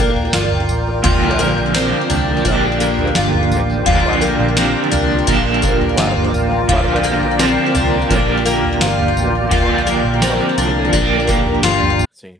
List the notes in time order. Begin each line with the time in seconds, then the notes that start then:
Already playing: A#1 A#3 F4 A#4 D5 G5
0.16 floor tom
0.33 G1 F4, snare, tambourine
0.51 floor tom
0.69 A1, floor tom, tambourine
1.03 A#1 A#2 D3 F3 A#3 D4 F4, kick, floor tom
1.07 G4
1.39 A#3, tambourine
1.58 A#1
1.73 F3 A#3 C4 F4, snare, tambourine
1.78 D4 G4
2.10 C2 D4, floor tom, tambourine
2.41 F3 D4, tambourine
2.46 A#1 A#3, kick
2.51 D4 G4
2.80 A#3, tambourine
2.99 floor tom
3.15 G1 F4, snare, tambourine
3.34 floor tom
3.51 A1, floor tom, tambourine
3.85 A#1 A#2 D3 F3 A#3 D4 F4 A#4, kick, floor tom
3.89 G4
4.21 A#3, tambourine
4.39 A#1
4.56 F3 A#3 C4 D4 G4, snare, tambourine
4.61 G4
4.80 A#4
4.92 C2 D4, floor tom, tambourine
5.24 F3 D4
5.28 A#1 A#3, kick, tambourine
5.33 D4 G4
5.62 A#3 A#4, kick, tambourine
5.81 floor tom
5.97 G1 F4, snare, tambourine
6.16 floor tom
6.33 A1, floor tom, tambourine
6.67 A#1 A#2 D3 F3 A#3 D4 F4 D5 G5, kick, floor tom
6.72 G4
7.03 A#3, tambourine
7.22 A#1
7.38 F3 A#3 C4, snare, tambourine
7.43 D4 G4
7.75 C2 D4, floor tom, tambourine
8.07 A#1 F3 D4 A#4, kick, tambourine
8.11 A#3
8.16 D4 G4
8.44 A#3 F4, tambourine
8.63 floor tom
8.81 G1 F4, snare, tambourine
8.99 floor tom
9.17 A1, floor tom, tambourine
9.49 A#1 A#2 D3 F3 A#3 D4 F4 A#4, kick, floor tom
9.53 G4
9.87 A#3, tambourine
10.05 A#1
10.20 F3 A#3 C4, snare, tambourine
10.24 D4 G4
10.58 C2 D4, tambourine
10.82 F4
10.89 F3
10.93 A#1 A#3 D4, kick, tambourine
10.97 D4
11.01 G4
11.27 A#3, kick, tambourine
11.46 floor tom
11.63 G1 F4, snare, tambourine
11.82 floor tom
11.99 A1, floor tom, tambourine